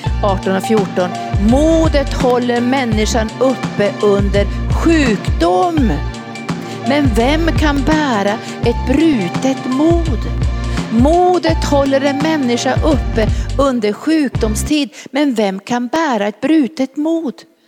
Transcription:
Already playing: D3 A#3
0.04 A#1 A#2 G3 A#3 F4 A5, kick, closed hi-hat
0.08 G4 D5
0.29 closed hi-hat
0.43 closed hi-hat
0.64 G5, closed hi-hat
0.77 A#2 A#3 G4 D5, finger snap, snare, clap, closed hi-hat
1.00 closed hi-hat
1.12 F5, closed hi-hat
1.33 G1, kick, closed hi-hat
1.48 kick, closed hi-hat
1.71 snare
1.85 kick, closed hi-hat
2.07 closed hi-hat
2.20 finger snap, snare, clap, closed hi-hat
2.42 closed hi-hat
2.55 A#2 A#3 G4 D5, closed hi-hat
2.77 closed hi-hat
2.92 C2 C3 D3 A#3 C4 F4 D5 A5, kick, closed hi-hat
3.29 C3 A#3 F4 D5, closed hi-hat
3.47 G5, closed hi-hat
3.63 finger snap, snare, clap, closed hi-hat
3.86 closed hi-hat
4.00 C6, closed hi-hat
4.19 A#1, kick, closed hi-hat
4.34 kick, closed hi-hat
4.70 C3 A#3 F4 D5, kick, closed hi-hat
4.92 closed hi-hat
5.06 finger snap, snare, clap, closed hi-hat
5.27 kick, closed hi-hat
5.42 closed hi-hat
5.63 closed hi-hat
5.77 A#1 A#2 G3 A#3 G4 D5 A5, kick, closed hi-hat
6.14 closed hi-hat
6.35 G5, closed hi-hat
6.49 A#2 A#3 G4 D5, finger snap, snare, clap, closed hi-hat
6.71 closed hi-hat
6.84 F5, closed hi-hat
7.05 G1, kick, closed hi-hat
7.20 closed hi-hat
7.56 kick, closed hi-hat
7.78 closed hi-hat
7.92 finger snap, snare, clap, closed hi-hat
8.13 closed hi-hat
8.27 A#2 A#3 G4 D5, closed hi-hat
8.48 closed hi-hat
8.62 C2 C3 A#3 C4 F4 D5 A5, kick, closed hi-hat
9.00 C3 A#3 F4 D5, closed hi-hat
9.19 G5, closed hi-hat
9.35 finger snap, snare, clap, closed hi-hat
9.57 closed hi-hat
9.71 C6, closed hi-hat
9.90 A#1, kick, closed hi-hat
10.05 kick, closed hi-hat
10.42 C3 A#3 F4 D5, kick, closed hi-hat
10.64 closed hi-hat
10.77 finger snap, snare, clap, closed hi-hat
10.99 kick, closed hi-hat
11.13 closed hi-hat
11.34 closed hi-hat
11.47 A#1 A#2 G3 A#3 F4 A5, kick, closed hi-hat
11.51 G4 D5
11.71 closed hi-hat
11.86 closed hi-hat
12.06 G5, closed hi-hat
12.20 A#2 A#3 G4 D5, finger snap, snare, clap, closed hi-hat
12.43 closed hi-hat
12.54 F5, closed hi-hat
12.76 G1, kick, closed hi-hat
12.91 kick, closed hi-hat
13.14 snare
13.27 kick, closed hi-hat
13.49 closed hi-hat
14.35 C2 C3 A#3 F4 D5, kick, closed hi-hat

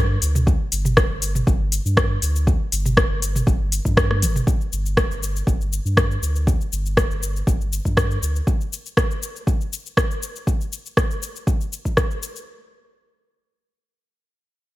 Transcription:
Already playing: G2
0.22 D2, open hi-hat, shaker
0.35 mid tom, shaker
0.47 kick, shaker
0.72 G1, open hi-hat, shaker
0.85 mid tom, shaker
0.97 kick, cross-stick, shaker
1.10 G1
1.22 open hi-hat, shaker
1.35 mid tom, shaker
1.47 G1, kick, shaker
1.72 open hi-hat, shaker
1.85 G2, shaker
1.97 kick, cross-stick, shaker
2.22 D2, open hi-hat, shaker
2.36 shaker
2.47 kick, shaker
2.72 G1, open hi-hat, shaker
2.85 mid tom, shaker
2.97 kick, cross-stick, shaker
3.10 G1
3.22 open hi-hat, shaker
3.36 mid tom, shaker
3.47 G1, kick, shaker
3.72 open hi-hat, shaker
3.85 G2, kick, shaker
3.97 kick, cross-stick, shaker
4.11 cross-stick, high tom
4.22 G1, open hi-hat, mid tom, shaker
4.36 mid tom, shaker
4.47 kick, shaker
4.61 shaker
4.72 G1, shaker
4.86 shaker
4.97 kick, cross-stick, shaker
5.10 G1, shaker
5.23 shaker
5.36 shaker
5.47 G1, kick, shaker
5.61 shaker
5.73 shaker
5.85 G2, shaker
5.97 kick, cross-stick, shaker
6.11 shaker
6.22 D2, shaker
6.36 shaker
6.47 kick, shaker
6.61 shaker
6.72 G1, shaker
6.86 shaker
6.97 kick, cross-stick, shaker
7.10 G1, shaker
7.23 shaker
7.36 shaker
7.47 G1, kick, shaker
7.61 shaker
7.73 shaker
7.85 G2, kick, shaker
7.97 kick, cross-stick, shaker
8.11 shaker
8.22 D2, shaker
8.36 shaker
8.47 kick, shaker
8.61 shaker
8.73 shaker
8.86 shaker
8.97 kick, cross-stick, shaker
9.11 shaker
9.23 shaker
9.36 shaker
9.47 kick, shaker
9.61 shaker
9.73 shaker
9.86 shaker
9.97 kick, cross-stick, shaker
10.11 shaker
10.23 shaker
10.36 shaker
10.47 kick, shaker
10.61 shaker
10.73 shaker
10.86 shaker
10.97 kick, cross-stick, shaker
11.11 shaker
11.23 shaker
11.36 shaker
11.47 kick, shaker
11.61 shaker
11.73 shaker
11.85 kick, shaker
11.97 kick, cross-stick, shaker
12.11 shaker
12.23 shaker
12.36 shaker

